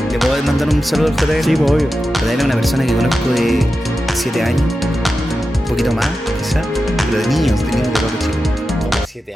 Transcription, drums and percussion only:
0.10 closed hi-hat soft
0.22 kick loud
0.22 clap loud
0.22 closed hi-hat medium
0.34 closed hi-hat soft
0.46 closed hi-hat medium
0.59 closed hi-hat soft
0.71 kick loud
0.71 closed hi-hat medium
0.83 closed hi-hat soft
0.95 closed hi-hat medium
0.95 high tom medium
1.07 closed hi-hat soft
1.19 kick loud
1.19 clap loud
1.19 closed hi-hat medium
1.31 kick medium
1.31 closed hi-hat soft
1.31 high tom medium
1.43 closed hi-hat medium
1.55 closed hi-hat soft
1.68 kick loud
1.68 closed hi-hat medium
1.80 kick medium
1.80 closed hi-hat soft
1.92 closed hi-hat medium
2.04 closed hi-hat soft
2.16 kick loud
2.16 clap loud
2.16 closed hi-hat medium
2.28 closed hi-hat soft
2.40 clap soft
2.40 closed hi-hat medium
2.52 closed hi-hat soft
2.64 kick loud
2.64 closed hi-hat medium
2.76 closed hi-hat soft
2.88 closed hi-hat medium
3.01 closed hi-hat soft
3.01 high tom medium
3.13 kick loud
3.13 clap loud
3.13 closed hi-hat medium
3.25 closed hi-hat soft
3.37 closed hi-hat medium
3.49 closed hi-hat soft
3.61 kick loud
3.61 closed hi-hat medium
3.73 kick medium
3.73 closed hi-hat soft
3.85 closed hi-hat medium
3.97 closed hi-hat soft
4.09 kick loud
4.09 clap loud
4.09 closed hi-hat medium
4.22 closed hi-hat soft
4.34 closed hi-hat medium
4.46 closed hi-hat soft
4.58 kick loud
4.58 closed hi-hat medium
4.70 closed hi-hat soft
4.82 closed hi-hat medium
4.82 high tom medium
4.94 closed hi-hat soft
5.06 kick loud
5.06 clap loud
5.06 closed hi-hat medium
5.18 kick medium
5.18 closed hi-hat soft
5.18 high tom medium
5.31 closed hi-hat medium
5.43 closed hi-hat soft
5.55 kick loud
5.55 closed hi-hat medium
5.67 kick medium
5.67 closed hi-hat soft
5.79 closed hi-hat medium
5.91 closed hi-hat soft
6.03 kick loud
6.03 clap loud
6.03 closed hi-hat medium
6.15 closed hi-hat soft
6.27 clap soft
6.27 closed hi-hat medium
6.39 closed hi-hat soft
6.51 kick loud
6.51 closed hi-hat medium
6.63 closed hi-hat soft
6.75 closed hi-hat medium
6.88 closed hi-hat soft
6.88 high tom medium
7.00 kick loud
7.00 clap loud
7.00 closed hi-hat medium
7.12 closed hi-hat soft
7.24 closed hi-hat medium
7.36 closed hi-hat soft
7.48 kick loud
7.48 closed hi-hat medium
7.60 kick medium
7.60 closed hi-hat soft
7.72 closed hi-hat medium
7.84 closed hi-hat soft
7.96 kick loud
7.96 clap loud
7.96 closed hi-hat medium
8.09 clap soft
8.09 closed hi-hat soft
8.21 closed hi-hat medium
8.33 closed hi-hat soft
8.45 kick loud
8.45 closed hi-hat medium
8.57 closed hi-hat soft
8.69 closed hi-hat loud
8.69 high tom medium
8.81 closed hi-hat soft
8.93 kick loud
8.93 snare medium
8.93 clap loud
8.93 closed hi-hat medium

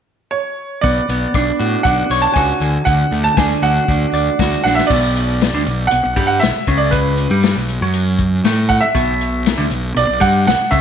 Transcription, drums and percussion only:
0.83 kick medium
0.83 closed hi-hat soft
1.09 closed hi-hat medium
1.34 kick loud
1.34 cross-stick loud
1.34 closed hi-hat medium
1.60 closed hi-hat medium
1.85 kick loud
1.85 closed hi-hat medium
2.10 closed hi-hat medium
2.36 kick loud
2.36 cross-stick loud
2.36 closed hi-hat medium
2.61 closed hi-hat medium
2.86 kick medium
2.86 closed hi-hat medium
3.12 closed hi-hat medium
3.37 kick loud
3.37 snare loud
3.37 closed hi-hat medium
3.63 closed hi-hat medium
3.88 kick loud
3.88 closed hi-hat medium
4.14 closed hi-hat medium
4.39 kick loud
4.39 snare loud
4.39 closed hi-hat medium
4.66 snare medium
4.79 snare medium
4.90 kick medium
4.90 crash medium
5.16 closed hi-hat medium
5.41 snare loud
5.41 closed hi-hat medium
5.66 closed hi-hat medium
5.91 closed hi-hat medium
6.16 kick medium
6.16 closed hi-hat medium
6.42 snare loud
6.42 closed hi-hat medium
6.67 kick medium
6.67 closed hi-hat medium
6.92 kick loud
6.92 closed hi-hat medium
7.18 closed hi-hat medium
7.43 snare loud
7.43 closed hi-hat medium
7.68 closed hi-hat medium
7.93 closed hi-hat medium
8.18 kick medium
8.18 closed hi-hat medium
8.44 snare loud
8.44 closed hi-hat medium
8.70 kick medium
8.70 closed hi-hat medium
8.95 kick loud
8.95 closed hi-hat medium
9.21 closed hi-hat medium
9.46 snare loud
9.46 closed hi-hat medium
9.71 closed hi-hat medium
9.96 closed hi-hat medium
10.21 kick medium
10.21 closed hi-hat medium
10.47 snare loud
10.47 closed hi-hat medium
10.72 kick medium
10.72 closed hi-hat medium

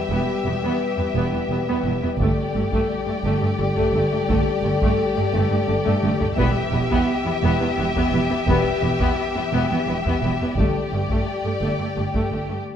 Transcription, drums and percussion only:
2.20 taiko medium
2.72 taiko medium
3.77 taiko medium
4.30 taiko medium
4.82 taiko medium
5.86 taiko low-mid medium
6.03 taiko low-mid medium
6.21 taiko low medium
6.39 taiko medium
6.91 taiko medium
7.96 taiko medium
8.48 taiko medium
9.01 taiko medium
10.05 taiko medium
10.58 taiko medium
11.10 taiko medium
12.14 taiko medium

